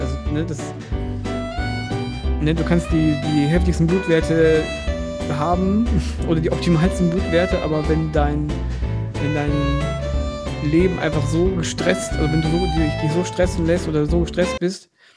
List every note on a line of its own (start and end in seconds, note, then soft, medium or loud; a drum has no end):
0.00 0.13 D2 medium
0.00 0.26 D5 medium
0.25 0.79 A1 medium
0.25 0.47 D3 medium
0.25 0.47 F#3 medium
0.25 0.47 A3 medium
0.25 0.47 D4 medium
0.25 0.48 F#4 medium
0.25 brush sweep soft
0.25 kick soft
0.58 0.70 D3 medium
0.58 0.70 F#3 medium
0.58 0.70 A3 medium
0.58 0.71 D4 medium
0.58 0.71 F#4 medium
0.58 snare medium
0.58 hi-hat pedal medium
0.80 snare soft
0.92 1.45 G1 medium
0.92 1.13 D3 medium
0.92 1.14 F#3 medium
0.92 1.14 B3 medium
0.92 1.14 D4 medium
0.92 1.14 G4 medium
0.92 brush sweep soft
0.92 kick soft
1.25 1.36 D3 medium
1.25 1.36 F#3 medium
1.25 1.37 B3 medium
1.25 1.37 D4 medium
1.25 1.37 G4 medium
1.25 1.53 E5 medium
1.25 snare medium
1.25 hi-hat pedal medium
1.51 1.59 F5 medium
1.57 1.86 A1 medium
1.57 1.79 D3 medium
1.57 1.79 F#3 medium
1.57 1.79 B3 medium
1.57 1.80 D4 medium
1.57 1.80 G4 medium
1.57 1.86 F#5 medium
1.57 brush sweep medium
1.57 kick soft
1.86 1.92 F#5 medium
1.90 2.19 B1 medium
1.90 2.02 D3 medium
1.90 2.02 F#3 medium
1.90 2.02 B3 medium
1.90 2.02 D4 medium
1.90 2.02 G4 medium
1.90 2.24 G5 medium
1.90 snare medium
1.90 hi-hat pedal soft
2.12 snare soft
2.23 2.76 C2 medium
2.23 2.45 C3 medium
2.23 2.45 G3 medium
2.23 2.45 B3 medium
2.23 2.45 E4 medium
2.23 2.45 G4 medium
2.23 brush sweep soft
2.23 kick soft
2.56 2.68 C3 medium
2.56 2.68 G3 medium
2.56 2.68 B3 medium
2.56 2.68 E4 medium
2.56 2.68 G4 medium
2.56 2.86 D5 medium
2.56 snare medium
2.56 hi-hat pedal medium
2.78 snare soft
2.84 2.91 D#5 medium
2.89 3.42 G1 medium
2.89 3.11 C3 medium
2.89 3.11 G3 medium
2.89 3.11 B3 medium
2.89 3.11 E4 medium
2.89 3.11 G4 medium
2.89 3.22 E5 medium
2.89 brush sweep medium
2.89 kick soft
3.22 3.34 C3 medium
3.22 3.34 G3 medium
3.22 3.34 B3 medium
3.22 3.34 E4 medium
3.22 3.34 G4 medium
3.22 3.54 G5 medium
3.22 snare medium
3.22 hi-hat pedal soft
3.55 4.08 D2 medium
3.55 3.77 D3 medium
3.55 3.77 F#3 medium
3.55 3.77 A3 medium
3.55 3.77 D4 medium
3.55 3.77 F#4 medium
3.55 brush sweep medium
3.55 kick soft
3.88 4.00 D3 medium
3.88 4.00 F#3 medium
3.88 4.00 A3 medium
3.88 4.00 D4 medium
3.88 4.00 F#4 medium
3.88 4.23 B4 medium
3.88 snare medium
3.88 hi-hat pedal soft
4.09 snare soft
4.21 4.49 C2 medium
4.21 4.43 D3 medium
4.21 4.43 F#3 medium
4.21 4.43 A3 medium
4.21 4.43 D4 medium
4.21 4.43 F#4 medium
4.21 4.42 D5 loud
4.21 brush sweep soft
4.21 kick soft
4.43 4.89 E5 loud
4.53 4.82 D2 medium
4.53 4.65 D3 medium
4.53 4.65 F#3 medium
4.53 4.65 A3 medium
4.53 4.66 D4 medium
4.53 4.66 F#4 medium
4.53 snare medium
4.53 hi-hat pedal medium
4.75 snare soft
4.87 5.13 E2 medium
4.87 5.08 E3 medium
4.87 5.08 B3 medium
4.87 5.08 D4 medium
4.87 5.09 G4 medium
4.87 5.86 D5 medium
4.87 brush sweep soft
4.87 kick soft
5.19 5.48 F#2 medium
5.19 5.31 E3 medium
5.19 5.31 B3 medium
5.19 5.31 D4 medium
5.19 5.32 G4 medium
5.19 snare medium
5.19 hi-hat pedal medium
5.52 5.81 E2 medium
5.52 5.74 E3 medium
5.52 5.74 B3 medium
5.52 5.74 D4 medium
5.52 5.74 G4 medium
5.52 brush sweep soft
5.52 kick soft
5.85 6.14 D2 medium
5.85 5.97 E3 medium
5.85 5.97 B3 medium
5.85 5.97 D4 medium
5.85 5.98 G4 medium
5.85 snare medium
5.85 hi-hat pedal medium
6.07 snare soft
6.18 6.71 C2 medium
6.18 6.40 C3 medium
6.18 6.40 G3 medium
6.18 6.40 B3 medium
6.18 6.40 E4 medium
6.18 6.40 G4 medium
6.18 brush sweep soft
6.18 kick soft
6.51 6.63 C3 medium
6.51 6.63 G3 medium
6.51 6.63 B3 medium
6.51 6.63 E4 medium
6.51 6.63 G4 medium
6.51 6.86 C5 medium
6.51 snare medium
6.51 hi-hat pedal medium
6.73 snare soft
6.84 7.13 D2 medium
6.84 7.06 C3 medium
6.84 7.06 G3 soft
6.84 7.06 B3 medium
6.84 7.06 E4 medium
6.84 7.06 G4 medium
6.84 7.17 D5 medium
6.84 brush sweep soft
6.84 kick soft
7.17 7.45 E2 medium
7.17 7.29 C3 medium
7.17 7.29 G3 medium
7.17 7.29 B3 medium
7.17 7.29 E4 medium
7.17 7.29 G4 medium
7.17 7.53 E5 loud
7.17 snare medium
7.17 hi-hat pedal soft
7.39 snare soft
7.50 7.77 F2 medium
7.50 7.72 F3 medium
7.50 7.72 C4 medium
7.50 7.72 E4 medium
7.50 7.72 A4 medium
7.50 7.71 C5 loud
7.50 brush sweep medium
7.50 kick soft
7.72 8.13 G4 medium
7.83 8.11 D2 medium
7.83 7.95 F3 medium
7.83 7.95 C4 medium
7.83 7.95 E4 medium
7.83 7.95 A4 medium
7.83 snare medium
7.83 hi-hat pedal medium
8.16 8.44 C2 medium
8.16 8.38 F3 medium
8.16 8.38 C4 medium
8.16 8.38 E4 medium
8.16 8.38 A4 medium
8.16 brush sweep soft
8.16 kick soft
8.49 8.77 B1 medium
8.49 8.60 F3 medium
8.49 8.61 C4 medium
8.49 8.61 E4 medium
8.49 8.61 A4 medium
8.49 snare medium
8.49 hi-hat pedal medium
8.70 snare soft
8.82 9.08 A1 medium
8.82 9.03 E3 medium
8.82 9.03 G3 medium
8.82 9.03 C#4 medium
8.82 9.04 E4 medium
8.82 9.04 A4 medium
8.82 brush sweep soft
8.82 kick soft
9.14 9.43 A1 medium
9.14 9.26 E3 medium
9.14 9.26 G3 medium
9.14 9.26 C#4 medium
9.14 9.26 E4 medium
9.14 9.26 A4 medium
9.14 9.46 B4 medium
9.14 snare medium
9.14 hi-hat pedal medium
9.36 snare soft
9.47 9.75 B1 medium
9.47 9.69 E3 medium
9.47 9.69 G3 medium
9.47 9.69 C#4 medium
9.47 9.69 E4 medium
9.47 9.69 A4 medium
9.47 9.82 C#5 loud
9.47 brush sweep soft
9.47 kick soft
9.80 10.09 C#2 medium
9.80 9.92 E3 medium
9.80 9.92 G3 medium
9.80 9.92 C#4 medium
9.80 9.92 E4 medium
9.80 9.92 A4 medium
9.80 10.00 E5 loud
9.80 snare medium
9.80 hi-hat pedal medium
10.01 10.48 D5 loud
10.01 snare soft
10.13 10.40 D2 medium
10.13 10.35 D3 medium
10.13 10.35 A3 medium
10.13 10.35 C4 medium
10.13 10.35 F#4 medium
10.13 10.35 A4 medium
10.13 brush sweep medium
10.13 kick soft
10.46 10.74 C2 medium
10.46 10.57 D3 medium
10.46 10.58 A3 medium
10.46 10.58 C4 medium
10.46 10.58 F#4 medium
10.46 10.58 A4 medium
10.46 10.81 C5 medium
10.46 snare medium
10.46 hi-hat pedal medium
10.79 11.07 B1 medium
10.79 11.01 D3 medium
10.79 11.01 A3 medium
10.79 11.01 C4 medium
10.79 11.01 F#4 medium
10.79 11.01 A4 medium
10.79 11.02 B4 medium
10.79 brush sweep medium
10.79 kick soft
11.00 11.14 D5 medium
11.12 11.40 A1 medium
11.12 11.24 D3 medium
11.12 11.24 A3 medium
11.12 11.24 C4 medium
11.12 11.24 F#4 medium
11.12 11.24 A4 medium
11.12 11.39 C5 medium
11.12 snare medium
11.12 hi-hat pedal soft
11.33 snare soft
11.45 11.98 G1 medium
11.45 11.66 D3 medium
11.45 11.66 F#3 medium
11.45 11.67 B3 medium
11.45 11.67 D4 medium
11.45 11.67 G4 medium
11.45 brush sweep soft
11.45 kick soft
11.78 11.89 D3 medium
11.78 11.89 F#3 medium
11.78 11.90 B3 medium
11.78 11.90 D4 medium
11.78 11.90 G4 medium
11.78 12.08 E5 medium
11.78 snare medium
11.78 hi-hat pedal medium
11.99 snare soft
12.10 12.39 C2 medium
12.10 12.32 D3 medium
12.10 12.32 F#3 medium
12.10 12.32 B3 medium
12.10 12.33 D4 medium
12.10 12.33 G4 medium
12.10 12.46 F#5 loud
12.10 brush sweep medium
12.10 kick soft
12.44 12.72 B1 medium
12.44 12.55 D3 medium
12.44 12.55 F#3 medium
12.44 12.55 B3 medium
12.44 12.55 D4 medium
12.44 12.56 G4 medium
12.44 12.78 G5 loud
12.44 snare medium
12.44 hi-hat pedal medium
12.77 13.30 A1 medium
12.77 12.98 E3 medium
12.77 12.98 G3 medium
12.77 12.98 C#4 medium
12.77 12.98 E4 medium
12.77 12.98 A4 medium
12.77 13.00 E5 loud
12.77 brush sweep soft
12.77 kick soft
12.98 13.43 A4 medium
13.09 13.21 E3 medium
13.09 13.21 G3 medium
13.09 13.21 C#4 medium
13.09 13.21 E4 medium
13.09 13.21 A4 medium
13.09 snare medium
13.09 hi-hat pedal medium
13.42 13.95 E1 medium
13.42 13.64 E3 medium
13.42 13.64 G3 medium
13.42 13.64 C#4 medium
13.42 13.64 E4 medium
13.42 13.64 A4 medium
13.42 brush sweep soft
13.42 kick soft
13.54 snare soft
13.65 snare soft
13.76 13.87 E3 medium
13.76 13.87 G3 medium
13.76 13.87 C#4 medium
13.76 13.87 E4 medium
13.76 13.87 A4 medium
13.76 snare medium
13.76 hi-hat pedal soft
14.08 14.58 D2 medium
14.08 14.30 D3 medium
14.08 14.30 A3 medium
14.08 14.30 C4 medium
14.08 14.30 F#4 medium
14.08 14.30 A4 medium
14.08 brush sweep medium
14.08 kick soft
14.41 14.53 D3 medium
14.41 14.53 A3 medium
14.41 14.53 C4 medium
14.41 14.53 F#4 medium
14.41 14.53 A4 medium
14.41 14.58 C5 loud
14.41 snare medium
14.41 hi-hat pedal medium